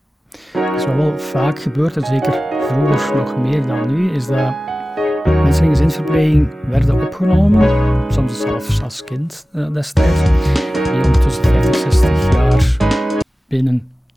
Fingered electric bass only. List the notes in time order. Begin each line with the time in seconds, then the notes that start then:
5.27 D#2
5.75 C#2
6.15 muted fingered electric bass stroke
6.34 C#2
6.63 muted fingered electric bass stroke
6.74 A#1
7.33 D#2
7.51 F#1
7.62 B1
8.10 G#1
8.50 muted fingered electric bass stroke
8.69 G#1
9.97 D#2
10.46 C#2
10.85 muted fingered electric bass stroke
11.04 C#2
11.34 muted fingered electric bass stroke
11.44 A#1
12.03 D#2
12.22 F#1
12.32 B1
12.81 G#1